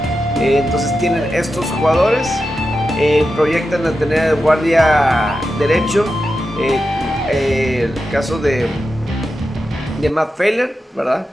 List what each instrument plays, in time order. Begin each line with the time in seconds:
Already playing: distorted electric guitar D2 A2 D3 A3 F4, string section D3 A3 D4 F4
0.03 fingered electric bass D1, distorted electric guitar D2 A2, lead electric guitar F5, kick, ride
0.36 fingered electric bass D1, distorted electric guitar D2 A2, snare, ride
0.67 fingered electric bass C2, distorted electric guitar D2 A2 D3 A3 F4, kick, ride
0.99 fingered electric bass A1, distorted electric guitar D2 A2, ride
1.30 fingered electric bass C2, distorted electric guitar D2 A2, ride
1.62 fingered electric bass D1, distorted electric guitar D2 A2 D3 A3 F4, lead electric guitar A5, snare, ride
1.78 lead electric guitar G5
1.93 fingered electric bass C2, string section C3 G3 C5, distorted electric guitar C3 G3 C4, lead electric guitar A5, kick, ride
2.10 lead electric guitar A5
2.26 fingered electric bass D1, distorted electric guitar D2 A2 D3 A3 F4, string section D3 A3 F4, lead electric guitar G5, ride
2.41 lead electric guitar A5
2.58 fingered electric bass D1, distorted electric guitar D2 A2, lead electric guitar A5, kick, ride
2.73 lead electric guitar G5
2.89 fingered electric bass D1, distorted electric guitar D2 A2, lead electric guitar A5, snare, ride
3.20 fingered electric bass C2, distorted electric guitar D2 A2 D3 A3 F4, lead electric guitar D6, kick, ride
3.53 fingered electric bass A1, distorted electric guitar D2 A2, ride
3.84 fingered electric bass C2, distorted electric guitar D2 A2, ride
4.16 fingered electric bass D1, distorted electric guitar D2 A2 D3 A3 F4, snare, ride
4.47 distorted electric guitar D2 A2, fingered electric bass D2, ride
4.79 fingered electric bass D1, distorted electric guitar D2 A2 D3 A3 F4, lead electric guitar C6, kick, ride
4.94 lead electric guitar D6
5.10 fingered electric bass D1, distorted electric guitar D2 A2, lead electric guitar C6, kick, ride
5.28 lead electric guitar C6
5.42 fingered electric bass D1, distorted electric guitar D2 A2, lead electric guitar D6, snare, ride
5.60 lead electric guitar C6
5.72 fingered electric bass C2, distorted electric guitar D2 A2 D3 A3 F4, lead electric guitar C6, kick, ride
5.91 lead electric guitar D6
6.06 fingered electric bass A1, distorted electric guitar D2 A2, lead electric guitar C6, ride
6.24 lead electric guitar C6
6.37 fingered electric bass A1, distorted electric guitar D2 A2, lead electric guitar D6, ride
6.56 lead electric guitar C6
6.69 fingered electric bass G1, distorted electric guitar G2 D3 G3, string section G3 A4 G5, lead electric guitar G5, snare, ride
7.00 fingered electric bass D#1, distorted electric guitar D#2 A#2 D#3, string section D#3 A#3 F4 D#5, snare, ride
7.16 floor tom
7.33 fingered electric bass D1, distorted electric guitar D2 A2, kick, crash
7.48 fingered electric bass D1, distorted electric guitar D2 A2, kick
7.65 fingered electric bass D1, distorted electric guitar D2 A2, kick
7.80 fingered electric bass D1, distorted electric guitar D2 A2, kick
7.96 fingered electric bass G#1, distorted electric guitar G#2 D#3, snare, crash
8.12 fingered electric bass D1, distorted electric guitar D2 A2, kick
8.28 fingered electric bass D1, distorted electric guitar D2 A2, kick
8.44 fingered electric bass D1, distorted electric guitar D2 A2, kick
8.60 fingered electric bass D1, distorted electric guitar D2 A2, kick, crash
8.76 fingered electric bass D1, distorted electric guitar D2 A2, kick
9.08 fingered electric bass C2, distorted electric guitar C3 G3, kick
9.23 fingered electric bass D1, distorted electric guitar D2 A2, snare, crash
9.39 fingered electric bass D1, distorted electric guitar D2 A2, kick
9.55 fingered electric bass D1, distorted electric guitar D2 A2, kick
9.71 fingered electric bass D1, distorted electric guitar D2 A2, kick
9.87 fingered electric bass D1, distorted electric guitar D2 A2, kick, crash
10.03 fingered electric bass D1, distorted electric guitar D2 A2, kick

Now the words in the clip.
Eh, entonces tienen estos jugadores, eh, proyectan a tener guardia derecho eh, eh, el caso de, de Matt Feller, ¿verdad?